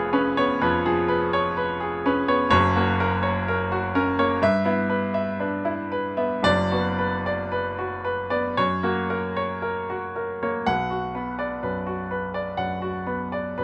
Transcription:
0.00 0.57 F1 medium
0.00 0.57 F2 medium
0.00 0.37 B3 medium
0.00 0.86 G#4 medium
0.00 0.13 B4 medium
0.00 0.37 C#5 loud
0.13 0.51 C#4 medium
0.13 0.51 B4 medium
0.37 0.76 B3 medium
0.37 0.76 C#5 medium
0.61 2.48 F2 medium
0.61 1.00 B4 medium
0.85 1.24 F3 medium
0.85 1.24 G#4 medium
1.08 1.47 B4 medium
1.33 1.71 C#5 medium
1.57 1.95 B4 medium
1.80 2.18 G#4 medium
2.06 2.43 C#4 medium
2.06 2.43 B4 medium
2.28 2.52 B3 medium
2.28 2.49 C#5 medium
2.50 4.36 F#1 medium
2.50 4.37 F#2 medium
2.50 2.90 C#5 loud
2.76 3.15 A#3 medium
2.76 3.15 F#4 medium
3.00 3.39 A#4 medium
3.23 3.61 C#5 medium
3.48 3.86 A#4 medium
3.72 4.09 F#4 medium
3.95 4.32 C#4 medium
3.95 4.32 A#4 medium
4.19 4.42 A#3 medium
4.19 4.42 C#5 medium
4.42 6.40 G2 medium
4.42 4.80 E5 loud
4.65 5.04 B3 medium
4.65 5.04 E4 medium
4.90 5.29 B4 medium
5.14 5.54 E5 medium
5.40 5.65 D4 medium
5.40 5.80 B4 medium
5.65 6.06 E4 medium
5.92 6.34 B4 medium
6.17 6.44 B3 medium
6.17 6.44 E5 medium
6.43 8.52 F#1 medium
6.43 8.53 F#2 medium
6.43 6.88 D5 loud
6.72 7.15 B3 medium
6.72 7.15 F#4 medium
6.98 7.41 B4 medium
7.26 7.68 D5 medium
7.52 7.94 B4 medium
7.79 8.20 F#4 medium
8.05 8.46 B4 medium
8.30 8.57 B3 medium
8.30 8.57 D5 medium
8.57 10.64 F#2 medium
8.57 8.99 C#5 medium
8.83 9.26 A#3 medium
8.83 9.26 F#4 medium
9.10 9.53 A#4 medium
9.37 9.79 C#5 medium
9.62 10.05 A#4 medium
9.90 10.32 F#4 medium
10.16 10.57 A#4 medium
10.43 10.67 A#3 medium
10.43 10.67 C#5 medium
10.66 12.54 B1 medium
10.66 11.05 F#5 medium
10.90 11.29 F#4 medium
11.15 11.92 B3 medium
11.15 11.54 B4 medium
11.39 11.77 D5 medium
11.63 12.39 F#2 soft
11.63 12.01 B4 medium
11.87 12.25 F#4 medium
12.11 12.49 B4 medium
12.34 12.73 D5 medium
12.57 13.36 F#2 soft
12.57 12.97 F#5 medium
12.82 13.21 F#4 medium
13.06 13.63 B3 medium
13.06 13.46 B4 medium
13.32 13.63 D5 medium
13.58 13.63 F#2 soft
13.58 13.63 B4 medium

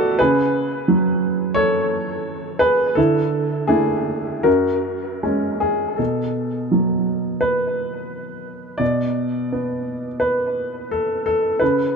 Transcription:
0.00 0.16 B2 medium
0.00 0.19 A3 medium
0.00 0.18 F#4 medium
0.00 0.19 A4 medium
0.00 0.19 B4 medium
0.00 0.21 C#5 medium
0.00 0.22 D5 medium
0.00 0.22 E5 medium
0.19 2.94 C#3 medium
0.19 1.53 G#4 medium
0.19 1.56 B4 medium
0.88 2.97 F#3 soft
1.54 2.57 A4 medium
1.54 2.60 C#5 medium
2.59 2.94 G#4 soft
2.59 2.96 B4 medium
2.95 4.42 D3 soft
2.95 3.65 E4 medium
2.95 3.68 A4 medium
3.67 4.41 A3 soft
3.67 4.41 D4 soft
3.67 4.41 E4 medium
3.67 4.45 G#4 medium
4.43 5.94 F#2 soft
4.43 5.19 F#4 soft
4.43 5.23 A#4 medium
5.23 5.94 G#3 soft
5.23 5.94 C#4 soft
5.60 5.98 G#4 medium
5.97 8.76 B2 soft
5.97 7.40 A4 soft
6.71 10.07 F#3 soft
7.41 8.80 B4 medium
8.78 11.56 B2 soft
8.78 10.19 D5 medium
9.52 11.61 B3 soft
10.20 10.91 B4 medium
10.91 11.24 A4 medium
11.26 11.60 A4 medium
11.60 11.96 C#3 soft
11.60 11.96 B4 medium

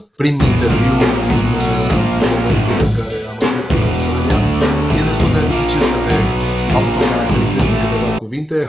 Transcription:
0.40 0.68 E1 medium
0.40 0.69 E2 medium
0.40 0.68 B2 loud
0.40 0.69 E3 medium
0.40 kick loud
0.40 open hi-hat medium
0.69 1.26 A#1 loud
0.69 1.29 A#2 medium
0.69 1.30 F3 medium
0.69 1.29 A#3 medium
0.69 1.30 A#3 loud
0.69 1.29 F4 medium
0.69 1.29 A#4 medium
0.69 kick loud
0.69 open hi-hat medium
1.00 snare loud
1.00 open hi-hat medium
1.29 1.86 B1 medium
1.29 1.89 B2 medium
1.29 1.89 F#3 medium
1.29 1.89 B3 medium
1.29 1.90 B3 medium
1.29 1.90 F#4 medium
1.29 1.90 B4 medium
1.29 kick loud
1.29 open hi-hat medium
1.60 open hi-hat medium
1.89 2.46 A#1 medium
1.89 2.49 A#2 medium
1.89 2.49 F3 medium
1.89 2.49 A#3 medium
1.89 2.49 A#4 medium
1.89 kick loud
1.89 open hi-hat medium
2.20 snare medium
2.20 open hi-hat medium
2.49 2.78 G1 medium
2.49 2.79 G2 medium
2.49 2.79 D3 loud
2.49 2.79 G3 loud
2.49 4.28 G3 medium
2.49 4.28 B3 medium
2.49 4.28 E4 medium
2.49 4.28 B4 medium
2.49 kick medium
2.49 open hi-hat soft
2.66 snare soft
2.80 kick loud
2.80 open hi-hat medium
3.10 open hi-hat medium
3.40 snare loud
3.40 open hi-hat medium
3.70 4.26 E1 medium
3.70 4.29 E2 medium
3.70 4.29 B2 medium
3.70 4.29 E3 medium
3.70 kick loud
3.70 open hi-hat medium
4.00 open hi-hat medium
4.30 4.86 D2 medium
4.30 4.89 D3 medium
4.30 4.89 A3 medium
4.30 4.90 A3 medium
4.30 4.90 D4 medium
4.30 4.90 A4 medium
4.30 kick loud
4.30 open hi-hat medium
4.60 snare loud
4.60 open hi-hat medium
4.90 5.18 A1 medium
4.90 5.19 A2 medium
4.90 5.19 E3 loud
4.90 5.50 G3 medium
4.90 5.19 A3 loud
4.90 5.49 B3 medium
4.90 5.49 E4 medium
4.90 5.49 B4 medium
4.90 kick medium
4.90 open hi-hat soft
5.19 5.48 E1 medium
5.19 5.49 E2 medium
5.19 5.49 B2 loud
5.19 5.49 E3 loud
5.19 kick loud
5.19 open hi-hat medium
5.49 6.06 A#1 medium
5.49 6.08 A#2 medium
5.49 6.09 F3 loud
5.49 6.09 A#3 medium
5.49 6.10 A#3 medium
5.49 6.09 F4 medium
5.49 6.09 A#4 medium
5.49 open hi-hat medium
5.80 snare loud
5.80 open hi-hat medium
6.09 6.66 B1 medium
6.09 6.68 B2 medium
6.09 6.68 F#3 medium
6.09 6.69 B3 loud
6.09 6.69 B3 medium
6.09 6.69 F#4 medium
6.09 6.69 B4 medium
6.09 kick loud
6.09 open hi-hat medium
6.40 open hi-hat medium
6.68 7.25 A#1 medium
6.68 7.28 A#2 medium
6.68 7.28 F3 medium
6.68 7.28 A#3 medium
6.68 7.29 A#3 medium
6.68 7.29 F4 medium
6.68 7.29 A#4 medium
6.68 kick loud
6.68 open hi-hat medium
6.99 snare loud
6.99 open hi-hat medium
7.29 7.57 G1 medium
7.29 7.58 G2 loud
7.29 7.58 D3 loud
7.29 7.59 G3 loud
7.29 kick medium
7.29 open hi-hat medium
7.58 8.19 A1 medium
7.58 8.19 A2 medium
7.58 8.19 E3 loud
7.58 8.19 A3 loud
7.58 8.19 A3 medium
7.58 8.19 E4 medium
7.58 8.19 A4 medium
7.58 kick loud
7.58 open hi-hat medium
7.90 open hi-hat medium

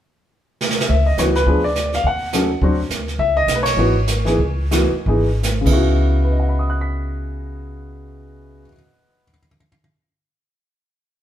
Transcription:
0.61 snare medium
0.70 snare medium
0.80 snare medium
0.89 1.16 C#2 medium
0.89 1.07 E5 medium
0.89 brush sweep soft
0.89 kick soft
1.06 1.17 D#5 medium
1.17 1.44 C#2 medium
1.17 1.33 E3 soft
1.17 1.34 B3 soft
1.17 1.34 D#4 soft
1.17 1.34 F#4 medium
1.17 1.24 C#5 medium
1.17 snare medium
1.17 hi-hat pedal medium
1.35 1.62 B4 medium
1.35 snare soft
1.46 2.01 D2 medium
1.46 1.62 F3 soft
1.46 1.62 B3 soft
1.46 1.63 D4 soft
1.46 1.63 G#4 soft
1.46 brush sweep soft
1.46 kick soft
1.64 1.94 D5 medium
1.75 snare soft
1.75 hi-hat pedal soft
1.93 2.06 F5 medium
1.93 snare soft
2.04 2.59 D#2 medium
2.04 2.59 F#5 medium
2.04 brush sweep soft
2.04 kick soft
2.33 2.48 F#3 soft
2.33 2.49 C#4 soft
2.33 2.49 D#4 soft
2.33 2.49 A4 soft
2.33 snare medium
2.33 hi-hat pedal medium
2.61 2.88 D2 medium
2.61 2.77 F#3 medium
2.61 2.77 C4 soft
2.61 2.78 D4 soft
2.61 2.78 F#4 medium
2.61 brush sweep soft
2.61 kick soft
2.89 3.16 D2 medium
2.89 snare soft
2.89 hi-hat pedal soft
3.08 snare soft
3.18 3.46 C#2 medium
3.18 3.35 E5 medium
3.18 brush sweep soft
3.18 kick soft
3.37 3.56 D#5 loud
3.46 3.75 B1 medium
3.46 snare soft
3.46 hi-hat pedal medium
3.55 3.65 B4 medium
3.63 5.37 C#5 medium
3.63 snare medium
3.63 ride medium
3.76 4.35 G#1 medium
3.76 3.93 E3 soft
3.76 3.94 B3 soft
3.76 3.94 D#4 soft
3.76 3.94 F#4 medium
3.76 brush sweep soft
4.07 snare soft
4.07 hi-hat pedal soft
4.25 4.37 E3 medium
4.25 4.38 B3 medium
4.25 4.38 D#4 soft
4.25 4.38 G#4 medium
4.25 snare soft
4.38 4.88 C#2 medium
4.38 brush sweep soft
4.38 kick soft
4.71 4.90 E3 medium
4.71 4.90 B3 soft
4.71 4.90 D#4 soft
4.71 4.90 F#4 medium
4.71 snare medium
4.71 hi-hat pedal medium
5.06 5.63 G#1 medium
5.06 5.26 E3 soft
5.06 5.26 B3 soft
5.06 5.26 D#4 soft
5.06 5.27 G#4 medium
5.06 brush sweep soft
5.06 kick soft
5.43 snare soft
5.43 hi-hat pedal soft
5.61 8.62 C#3 medium
5.61 8.65 B3 soft
5.66 8.63 C#2 medium
5.66 8.68 D#4 soft
5.66 kick soft
5.66 crash soft
5.70 8.71 E4 soft
5.70 8.74 F#4 medium
6.24 9.21 B4 soft
6.32 9.29 D#5 soft
6.40 9.37 F#5 soft
6.49 9.46 B5 soft
6.59 9.56 D#6 soft
6.70 9.67 F#6 soft
6.81 9.78 B6 soft

